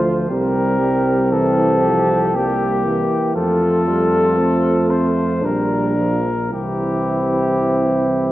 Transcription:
0.00 0.30 D2 medium
0.00 0.32 F3 medium
0.00 0.32 A3 medium
0.00 0.27 F4 medium
0.30 3.04 C2 medium
0.30 0.79 G3 medium
0.30 2.36 C4 medium
0.30 1.29 G4 soft
0.30 1.34 A#4 medium
0.79 1.34 G3 medium
1.31 1.85 E3 medium
1.31 3.35 G4 medium
1.31 2.37 A4 medium
1.84 2.34 F3 medium
2.35 2.87 G3 medium
2.35 3.34 A#3 medium
2.35 3.35 G4 medium
2.85 3.37 E3 medium
3.34 5.45 F2 medium
3.34 3.89 F3 medium
3.34 4.39 A3 soft
3.34 5.40 F4 medium
3.34 4.92 A4 medium
3.87 4.41 G3 medium
4.37 5.46 A3 soft
4.37 4.89 C4 soft
4.89 5.44 C4 soft
4.89 5.47 C5 medium
5.41 6.53 A#1 soft
5.41 5.97 G3 soft
5.41 6.20 D4 soft
5.41 6.22 D4 soft
5.45 6.53 A#4 medium
5.98 6.32 F3 soft
6.50 8.31 C2 soft
6.50 8.31 E3 soft
6.50 8.31 C4 soft
6.50 8.31 E4 soft
6.50 8.31 G4 medium

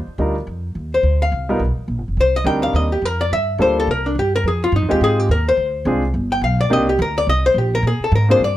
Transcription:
0.07 muted upright bass stroke soft
0.18 0.46 D2 medium
0.18 0.34 G3 medium
0.18 0.34 D4 medium
0.18 0.34 D#4 medium
0.18 0.35 F4 medium
0.18 0.35 A#4 medium
0.47 0.74 F2 medium
0.75 1.02 D#2 medium
0.94 1.20 C5 medium
1.03 1.31 D2 medium
1.22 1.58 F5 medium
1.32 1.59 C2 medium
1.49 1.59 G3 medium
1.49 1.59 B3 medium
1.49 1.59 D#4 medium
1.49 1.60 F4 medium
1.49 1.60 A#4 medium
1.59 1.76 B1 medium
1.77 muted upright bass stroke soft
1.88 1.98 A#1 medium
1.98 2.07 G1 medium
2.08 2.16 F1 medium
2.17 2.44 C2 medium
2.17 2.35 C5 medium
2.36 2.46 D#5 loud
2.44 2.72 D2 loud
2.44 2.87 G3 medium
2.44 2.87 C4 medium
2.44 2.88 D4 medium
2.44 2.88 D#4 medium
2.44 2.88 A#4 medium
2.44 2.63 G5 medium
2.63 2.74 F5 loud
2.73 3.01 D#2 medium
2.73 2.91 D#5 medium
2.92 3.05 G4 medium
3.02 3.29 F2 medium
3.02 3.20 A#4 medium
3.21 3.31 D5 medium
3.31 3.58 G2 medium
3.31 3.58 E5 loud
3.58 3.86 D2 medium
3.58 3.87 G3 medium
3.58 3.87 A#3 medium
3.58 3.87 D4 medium
3.58 3.88 F4 medium
3.58 3.88 A4 medium
3.58 3.77 C5 medium
3.80 3.89 A4 medium
3.87 4.15 C2 medium
3.87 4.06 A#4 medium
4.06 4.16 D4 medium
4.15 4.43 G2 medium
4.15 4.34 G4 medium
4.36 4.45 A#4 loud
4.44 4.71 F2 medium
4.48 4.62 G#4 medium
4.64 4.73 F4 medium
4.72 4.82 G2 loud
4.72 4.91 D#4 medium
4.82 4.91 F2 medium
4.89 5.00 D#2 medium
4.89 5.26 G#3 medium
4.89 5.26 C4 medium
4.89 5.27 D#4 medium
4.89 5.27 F4 medium
4.89 5.27 G4 medium
4.89 5.01 G4 medium
5.01 5.28 G#2 medium
5.01 5.20 G#4 medium
5.20 5.29 G4 medium
5.29 5.56 D#2 medium
5.29 5.47 A#4 medium
5.49 6.11 C5 medium
5.57 5.84 D2 medium
5.85 6.13 C2 loud
5.85 6.01 G#3 medium
5.85 6.01 C4 medium
5.85 6.01 D4 medium
5.85 6.02 F4 medium
5.85 6.02 G#4 medium
6.14 6.41 G1 medium
6.32 6.42 G5 medium
6.41 6.69 B1 medium
6.41 6.60 F5 medium
6.61 6.71 D5 medium
6.70 6.98 C2 medium
6.70 6.86 A#3 medium
6.70 6.86 C4 medium
6.70 6.86 D4 medium
6.70 6.86 D#4 medium
6.70 6.86 G4 medium
6.70 6.88 D#5 loud
6.89 6.99 G4 medium
6.99 7.26 D2 loud
6.99 7.17 A#4 medium
7.18 7.28 D5 loud
7.27 7.54 C2 medium
7.27 7.45 D#5 loud
7.46 7.56 C5 loud
7.54 7.82 A#1 medium
7.54 7.74 G4 medium
7.75 7.85 A#4 loud
7.83 7.99 A#2 medium
7.87 8.02 G#4 medium
8.00 8.13 A4 medium
8.00 muted upright bass stroke soft
8.12 8.39 G#2 loud
8.12 8.30 A#4 medium
8.29 8.39 A#3 medium
8.29 8.39 C4 medium
8.29 8.40 D4 medium
8.29 8.40 F4 medium
8.29 8.40 G#4 medium
8.29 8.41 C5 loud
8.39 8.56 G2 medium
8.44 8.56 D5 loud

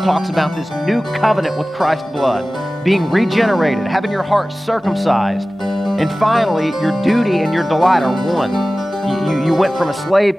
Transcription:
0.00 0.23 F#3 medium
0.00 0.27 D4 soft
0.00 0.15 E5 medium
0.16 0.33 G5 medium
0.33 0.59 E3 medium
0.33 0.51 F#5 medium
0.53 0.70 A5 medium
0.70 0.96 D3 medium
0.70 1.06 G5 medium
1.05 1.58 D3 medium
1.05 1.75 F#4 soft
1.05 1.43 B4 medium
1.43 1.74 C5 medium
1.79 2.06 C3 medium
1.79 2.11 D5 medium
2.16 2.33 B2 medium
2.16 2.54 E5 medium
2.35 2.52 C3 medium
2.54 2.81 D3 soft
2.54 2.92 B4 medium
2.92 3.09 E3 medium
2.92 3.24 A4 medium
3.11 3.29 F#3 soft
3.30 3.85 G3 soft
3.30 3.92 B3 soft
3.30 3.92 D4 soft
3.30 4.95 G4 medium
4.05 4.60 D3 soft
4.83 5.37 G2 soft
5.59 5.84 G2 medium
5.59 5.92 B4 loud
5.85 6.11 G3 soft
5.99 6.35 E5 loud
6.11 6.36 D3 soft
6.34 6.60 G3 soft
6.34 6.72 D5 medium
6.58 6.84 D4 medium
6.72 7.09 C5 medium
6.83 7.09 G3 soft
7.06 7.33 D3 medium
7.06 7.39 B4 medium
7.32 7.58 G3 soft
7.45 7.76 A4 medium
7.57 7.82 D4 medium
7.81 8.05 B2 medium
7.81 8.00 G4 loud
8.00 8.30 G3 soft
8.00 8.18 A4 medium
8.17 8.36 B4 loud
8.28 8.55 B3 medium
8.37 8.55 G4 loud
8.52 8.79 G3 medium
8.52 8.91 A4 loud
8.77 9.04 D4 medium
8.93 9.10 G4 loud
9.03 9.27 G3 medium
9.10 9.28 F#4 medium
9.26 9.50 C3 medium
9.26 9.46 E4 loud
9.46 9.64 F#4 medium
9.51 9.73 C4 medium
9.64 10.00 G4 loud
9.75 9.92 C4 medium
9.75 9.92 E4 medium
9.97 10.12 D3 medium
9.97 10.12 A4 loud

